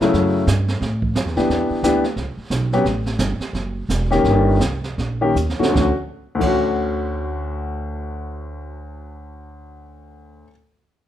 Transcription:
0.01 grand piano C#3 F#3 A3 E4, snare
0.13 upright bass F#2, brush sweep, kick, snare
0.47 upright bass G2, kick, snare, hi-hat pedal
0.68 snare
0.81 upright bass A2, brush sweep, kick, snare
1.02 kick
1.15 upright bass F#2, kick, snare, hi-hat pedal
1.25 upright bass E2, snare
1.36 upright bass C#2, grand piano E3 B3 D4 G4, snare
1.38 snare
1.49 upright bass E2, brush sweep, kick, snare
1.70 muted upright bass stroke
1.83 upright bass D2, grand piano E3 B3 D4 G4, kick, snare, hi-hat pedal
2.04 snare
2.16 upright bass C#2, brush sweep, kick, snare
2.37 muted upright bass stroke
2.50 upright bass B1, kick, snare, hi-hat pedal
2.72 grand piano F#3 B3 C#4 G4, snare
2.85 upright bass A1, brush sweep, kick, snare
3.06 snare
3.19 upright bass G1, kick, snare, hi-hat pedal
3.40 muted upright bass stroke, snare
3.53 upright bass F#1, brush sweep, kick, snare
3.89 upright bass E1, kick, snare, hi-hat pedal
4.10 grand piano D#3 A#3 C#4 G4, snare
4.24 upright bass G1, brush sweep, kick, snare
4.60 upright bass C2, kick, snare, hi-hat pedal
4.84 snare
4.98 upright bass A#1, brush sweep, kick, snare
5.21 grand piano D#3 A#3 C#4 G4
5.35 upright bass D#2, hi-hat pedal
5.50 snare
5.59 grand piano D3 A3 C#4 F#4, muted upright bass stroke, snare
5.69 grand piano D2 D3
5.75 upright bass D2, grand piano C#4, kick, snare
5.81 grand piano F#4
6.35 grand piano D2 D3
6.41 upright bass D2, grand piano C#4, kick, crash
6.47 grand piano F#4

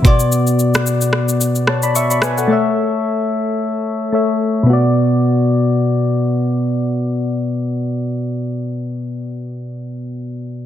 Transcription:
0.02 synth keys B2 B3 F#4, kick, high agogo, shaker
0.07 synth keys D5
0.20 shaker
0.32 shaker
0.47 shaker
0.59 shaker
0.74 cross-stick, shaker
0.86 shaker
1.01 shaker
1.13 cross-stick
1.29 shaker
1.41 shaker
1.55 shaker
1.67 synth keys C#5 A5, cross-stick
1.83 synth keys D5 B5, shaker
1.95 synth keys E5 C#6, shaker
2.11 synth keys D5 B5, shaker
2.22 synth keys B4 G#5, cross-stick, shaker
2.38 synth keys A4 F#5, shaker
2.48 synth keys A3 A4 C#5
2.53 synth keys E5
4.12 synth keys A3 A4 C#5 E5
4.63 synth keys B2 B3
4.70 synth keys F#4 D5

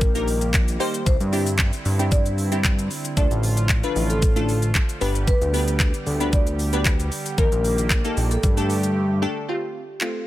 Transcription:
Already playing: analog synth bass A#1, analog synth pad D#3 G3 A#3 G4, marimba A#4
0.01 kick, shaker
0.15 synth stab A#3 D#4 G4 A#4, closed hi-hat, shaker
0.28 open hi-hat, shaker
0.41 closed hi-hat, shaker
0.54 kick, clap, shaker
0.68 closed hi-hat, shaker
0.80 synth stab A#3 D#4 G4 C5, open hi-hat, shaker
0.94 closed hi-hat, shaker
1.06 analog synth bass C2, analog synth pad D3 C4 E4, marimba C5, kick, shaker
1.20 analog synth bass G2, closed hi-hat, shaker
1.32 synth stab C4 D4 E4 G4, open hi-hat, shaker
1.47 closed hi-hat, shaker
1.59 kick, clap, shaker
1.73 closed hi-hat, shaker
1.85 analog synth bass G2, open hi-hat, shaker
1.99 synth stab C4 D4 E4 G4, closed hi-hat, shaker
2.12 marimba D5, kick, shaker
2.26 closed hi-hat, shaker
2.38 open hi-hat, shaker
2.52 synth stab C4 D4 E4 G4, closed hi-hat, shaker
2.64 kick, clap, shaker
2.79 closed hi-hat, shaker
2.91 open hi-hat, shaker
3.05 closed hi-hat, shaker
3.17 analog synth bass D2, analog synth pad F3 A3 F4, synth stab A3 D4 F4 A4, marimba D5, kick, shaker
3.31 analog synth bass A1, closed hi-hat, shaker
3.43 open hi-hat, shaker
3.57 closed hi-hat, shaker
3.69 kick, clap, shaker
3.83 synth stab A3 D4 F4 B4, closed hi-hat, shaker
3.96 analog synth bass A1, open hi-hat, shaker
4.10 marimba A4, closed hi-hat, shaker
4.22 kick, shaker
4.36 synth stab A3 D4 F4 A4, closed hi-hat, shaker
4.49 open hi-hat, shaker
4.62 closed hi-hat, shaker
4.75 kick, clap, shaker
4.89 closed hi-hat, shaker
5.01 analog synth bass G1, analog synth pad D3 G3 B3 G4, synth stab B3 D4 G4 B4, open hi-hat, shaker
5.15 closed hi-hat, shaker
5.27 marimba B4, kick, shaker
5.41 analog synth bass D2, closed hi-hat, shaker
5.54 synth stab B3 D4 G4 B4, open hi-hat, shaker
5.68 closed hi-hat, shaker
5.80 kick, clap, shaker
5.94 closed hi-hat, shaker
6.06 analog synth bass D2, open hi-hat, shaker
6.20 synth stab B3 D4 G4 B4, closed hi-hat, shaker
6.33 marimba D5, kick, shaker
6.47 closed hi-hat, shaker
6.59 open hi-hat, shaker
6.73 synth stab B3 D4 G4 B4, closed hi-hat, shaker
6.85 kick, clap, shaker
7.00 closed hi-hat, shaker
7.12 open hi-hat, shaker
7.26 closed hi-hat, shaker
7.38 analog synth bass D#2, analog synth pad D#3 A#3, synth stab A#3 D#4 G4 A#4, marimba A#4, kick, shaker
7.52 analog synth bass A#1, closed hi-hat, shaker
7.64 open hi-hat, shaker
7.78 closed hi-hat, shaker
7.90 kick, clap, shaker
8.05 synth stab A#3 D#4 G4 A4, closed hi-hat, shaker
8.17 analog synth bass A#1, open hi-hat, shaker
8.31 marimba A4, closed hi-hat, shaker
8.43 analog synth bass G2, analog synth pad D3 A3 G4, kick, shaker
8.57 synth stab A3 D4 G4 A4, closed hi-hat, shaker
8.70 open hi-hat, shaker
8.83 closed hi-hat, shaker
9.22 synth stab A3 D4 G4 A4
9.48 synth stab A3 C4 F4, marimba G4
10.01 synth stab A3 C4 F4, marimba A4, clap

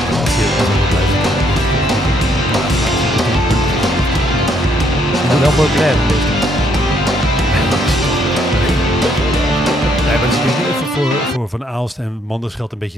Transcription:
Already playing: overdriven electric guitar E3
0.10 picked electric bass A1, distorted electric guitar E2 B2, snare
0.26 picked electric bass G1, distorted electric guitar G2 D3 G3, lead electric guitar D4 D5, kick, crash
0.42 picked electric bass G1, distorted electric guitar G2 D3 G3
0.50 lead electric guitar C4 C5
0.59 picked electric bass G2, distorted electric guitar G2 D3 G3, snare, crash
0.72 picked electric bass G1, distorted electric guitar D3 G3, lead electric guitar B3 B4, kick
0.76 distorted electric guitar G2
0.90 picked electric bass G1, distorted electric guitar G2 D3 G3, lead electric guitar B3 B4, kick, crash
1.06 picked electric bass G1, distorted electric guitar G2 D3 G3
1.14 lead electric guitar D4 D5
1.23 picked electric bass G1, distorted electric guitar G2 D3 G3, snare, crash
1.39 picked electric bass G1, distorted electric guitar G2 D3 G3, kick
1.47 lead electric guitar F4 F5
1.55 picked electric bass G1, distorted electric guitar C3 G3 C4, lead electric guitar E4 E5, kick, crash
1.71 picked electric bass G1, distorted electric guitar C3 G3 C4
1.88 picked electric bass G1, distorted electric guitar C3 G3 C4, snare, crash
2.04 picked electric bass C2, distorted electric guitar C3 G3 C4, kick
2.20 picked electric bass G1, distorted electric guitar C3 G3 C4, kick, crash
2.37 picked electric bass F1, distorted electric guitar C3 G3 C4
2.53 picked electric bass G1, distorted electric guitar C3 G3 C4, snare, crash
2.70 picked electric bass F1, distorted electric guitar F2 C3 F3, kick, crash
2.85 picked electric bass F1, distorted electric guitar F2 C3 F3, lead electric guitar F4 F5, crash
3.02 picked electric bass F1, distorted electric guitar F2 C3 F3
3.11 lead electric guitar G4 G5
3.17 distorted electric guitar F2 C3 F3, picked electric bass F2, snare, crash
3.34 picked electric bass F1, distorted electric guitar F2 C3 F3, lead electric guitar A4 A5, kick
3.50 picked electric bass F1, distorted electric guitar F2 C3 F3, lead electric guitar A4 A5, kick, crash
3.65 picked electric bass F1, distorted electric guitar F2 C3 F3
3.76 lead electric guitar F4 F5
3.83 picked electric bass F1, distorted electric guitar F2 C3 F3, snare, crash
3.99 picked electric bass F1, distorted electric guitar F2 C3 F3, kick
4.09 lead electric guitar E4 E5
4.15 picked electric bass F1, distorted electric guitar F2 C3 F3, lead electric guitar F4 F5, kick, crash
4.31 picked electric bass F1, distorted electric guitar F2 C3 F3
4.47 picked electric bass F1, distorted electric guitar F2 C3 F3, snare, crash
4.63 picked electric bass A1, distorted electric guitar F2 C3 F3, kick
4.79 picked electric bass F1, distorted electric guitar F2 C3 F3, kick, crash
4.96 picked electric bass D2, distorted electric guitar F2 C3 F3
5.12 picked electric bass F2, distorted electric guitar F2 C3 F3, snare
5.29 distorted electric guitar F2 C3 F3, snare
5.45 picked electric bass G1, distorted electric guitar G2 D3 G3, lead electric guitar F4 F5, kick, crash
5.62 picked electric bass G1, distorted electric guitar G2 D3 G3
5.69 lead electric guitar E4 E5
5.77 picked electric bass G2, distorted electric guitar G2 D3 G3, snare, crash
5.94 picked electric bass G1, distorted electric guitar G2 D3 G3, lead electric guitar D4 D5, kick
6.09 picked electric bass G1, distorted electric guitar G2 D3 G3, lead electric guitar D4 D5, kick, crash
6.25 picked electric bass G1, distorted electric guitar G2 D3 G3
6.33 lead electric guitar F4 F5
6.41 picked electric bass G1, distorted electric guitar G2 D3 G3, snare, crash
6.58 picked electric bass G1, distorted electric guitar G2 D3 G3, kick
6.74 picked electric bass G1, distorted electric guitar C3 G3 C4, lead electric guitar G4 G5, kick, crash
6.91 picked electric bass G1, distorted electric guitar C3 G3 C4
6.96 lead electric guitar F4 F5
7.05 picked electric bass G1, distorted electric guitar C3 G3 C4, snare, crash
7.22 picked electric bass C2, distorted electric guitar C3 G3 C4, lead electric guitar E4 E5, kick
7.37 picked electric bass G1, distorted electric guitar C3 G3 C4, lead electric guitar E4 E5, kick, crash
7.54 picked electric bass F1, distorted electric guitar C3 G3 C4
7.62 lead electric guitar G4 G5
7.71 picked electric bass G2, distorted electric guitar C3 G3 C4, snare, crash
7.88 picked electric bass F1, distorted electric guitar F2 C3 F3, kick, crash
8.02 picked electric bass F1, distorted electric guitar F2 C3 F3, lead electric guitar D4 D5, crash
8.20 picked electric bass F1, distorted electric guitar F2 C3 F3
8.27 lead electric guitar C4 C5
8.36 picked electric bass F2, distorted electric guitar F2 C3 F3, snare, crash
8.50 picked electric bass F1, distorted electric guitar F2 C3 F3, lead electric guitar B3 B4, kick
8.68 picked electric bass F1, distorted electric guitar F2 C3 F3, lead electric guitar A3 A4, kick, crash
8.84 picked electric bass F1, distorted electric guitar F2 C3 F3, lead electric guitar A4
8.88 lead electric guitar A3
9.00 picked electric bass F1, distorted electric guitar F2 C3 F3, lead electric guitar B3 B4, snare, crash
9.16 picked electric bass F1, distorted electric guitar F2 C3 F3, lead electric guitar C4 C5, kick
9.32 picked electric bass D2, distorted electric guitar D3 A3 D4, lead electric guitar D4 D5, kick, crash
9.49 picked electric bass D2, distorted electric guitar D3 A3 D4
9.65 picked electric bass D2, distorted electric guitar D3 A3 D4, snare, crash
9.82 picked electric bass G2, distorted electric guitar D3 A3 D4, kick
9.97 picked electric bass D2, distorted electric guitar D3 A3 D4, kick, crash
10.14 picked electric bass C2, distorted electric guitar D3 A3 D4
10.30 distorted electric guitar D3 A3 D4, picked electric bass D3, snare
10.48 distorted electric guitar D3 A3 D4, snare
10.63 distorted electric guitar C3 G3 C4, lead electric guitar C4 C5
10.81 lead electric guitar D4 D5
10.95 lead electric guitar E4 E5
11.11 distorted electric guitar C3 G3 C4
11.20 lead electric guitar F4 F5
11.28 lead electric guitar G4 G5

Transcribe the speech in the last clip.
Ja, maar als hij, als hij wil blijven zitten, dan heeft hij toch niet een, een plaat, maar echt een betonnen bunker voor zijn hoofd. Kom op nou, man. Ze Je zijn moet wel populair in deze tijden, betonnen bunkers. Zo, Nee, eh. dat is wel waar. Nee, maar dus ik denk voor, voor, voor Van Aalst en Manders geldt een beetje